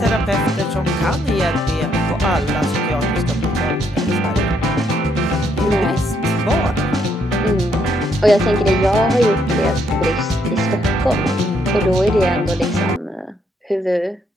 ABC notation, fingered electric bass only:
X:1
M:4/4
L:1/16
Q:"Swing 16ths" 1/4=111
K:Gmix
V:1 name="Fingered electric bass" clef=bass
A,,,3 A,, z D,,2 D,,2 z G,,, z A,,, z A,,,2 | G,,,3 G,, z B,,,2 B,,,2 z F,,, z G,,, z G,,2 | A,,,3 A,, z D,,2 D,,2 z G,,, z A,,, z A,,2 | G,,,3 G,, z B,,,2 B,,,2 z F,,, z G,,, z G,,,2 |
A,,,3 A,, z D,,2 D,,2 z G,,, z A,,, z A,,2 | G,,,3 G,, z B,,,2 B,,,2 z F,,, z G,,, z G,,2 |]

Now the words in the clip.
terapeuter som kan ERP på alla psykiatriska mottagningar i Sverige. Det är ju en bristvara. Mm. Och jag tänker det, jag har ju upplevt brist i Stockholm. Mm. Och då är det ändå liksom eh, huvud...